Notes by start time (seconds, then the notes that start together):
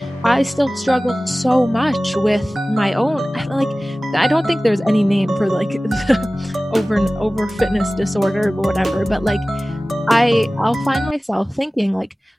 Already playing: C#3 F#3 D5 D6, downlifter
0.04 F#2
0.25 F#3 C#5 C#6
0.46 F#2
0.67 G#3 B5 B6
0.88 F#2 F#5 F#6
1.09 F#3 E5 E6
1.30 C#3
1.51 F#2 D5 D6
1.72 F#2
1.93 F#3 C#5 C#6
2.14 F#2 C#5 C#6
2.35 G#3
2.56 C#3 F#5 F#6
2.76 G#3 E5 E6
2.98 E3
3.18 C#3 D5 D6
3.39 C#3
3.60 G#3 C#5 C#6
3.81 C#3
4.02 C#4 B5 B6
4.24 C#3 F#5 F#6
4.44 G#3 E5 E6
4.65 E3
4.87 C#3 D5 D6
5.07 C#3
5.28 G#3 C#5 C#6
5.49 C#3 C#5 C#6
5.70 C#4
5.91 F#1 F#2 F#5 F#6, closed hi-hat
6.12 F#3 E5 E6
6.23 closed hi-hat
6.33 C#3
6.54 F#2 D5 D6, closed hi-hat
6.75 F#2, snare, clap, closed hi-hat
6.96 F#1 F#3 C#5 C#6
7.07 closed hi-hat
7.17 F#2
7.38 G#3 B5 B6, closed hi-hat
7.49 closed hi-hat
7.59 F#1 F#2 F#5 F#6, closed hi-hat
7.80 F#3 E5 E6
7.91 closed hi-hat
8.01 C#3
8.12 F#2
8.22 F#2 D5 D6, snare, closed hi-hat
8.43 F#2, closed hi-hat
8.64 C#2 F#3 C#5 C#6, cross-stick, closed hi-hat
8.75 closed hi-hat
8.85 F#2 C#5 C#6, snare, clap
8.96 F#2
9.06 F#1 G#3, closed hi-hat
9.27 C#2 C#3 F#5 F#6, closed hi-hat
9.48 G#3 E5 E6
9.59 closed hi-hat
9.69 E3
9.90 C#3 D5 D6, closed hi-hat
10.11 C#3, snare, clap, closed hi-hat
10.32 G#2 G#3 C#5 C#6
10.43 closed hi-hat
10.53 C#3
10.74 C#3 C#4 B5 B6, closed hi-hat
10.85 G#2, closed hi-hat
10.95 C#2 C#3 F#5 F#6, closed hi-hat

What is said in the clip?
I still struggle so much with my own like I don't think there's any name for like over and over fitness disorder or whatever, but like I I'll find myself thinking like